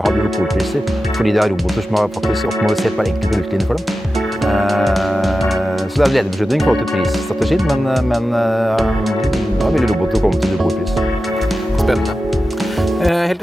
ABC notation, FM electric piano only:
X:1
M:4/4
L:1/16
Q:"Swing 16ths" 1/4=110
K:F#m
V:1 name="FM electric piano"
[A,EFc]16 | [A,EFc]12- [A,EFc]2 [A,EFA]2 | [A,DFc]16 | [A,DFc]16 |
[A,EFc]4 z2 [A,EFc]4- [A,EFc] z2 [A,EFc]2 z | [A,EFc]4 z2 [A,EFG]4- [A,EFG] z2 [A,EFc]2 z |]